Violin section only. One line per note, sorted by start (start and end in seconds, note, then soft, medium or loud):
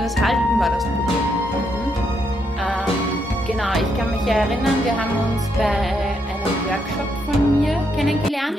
0.00 0.17 G#5 loud
0.17 1.02 A#5 medium
1.05 1.95 C6 loud
1.95 2.33 D#6 loud
2.33 2.40 C6 medium
2.41 3.75 C#6 loud
3.75 4.65 D#6 loud
4.65 5.54 C#6 loud
5.55 5.75 C6 medium
6.01 7.30 C#6 loud
7.34 8.23 A#5 medium
8.23 8.28 C6 medium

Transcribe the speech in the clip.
das Halten war das Problem. Mhm. Ähm, genau, ich kann mich erinnern, wir haben uns bei einem Workshop von mir kennengelernt.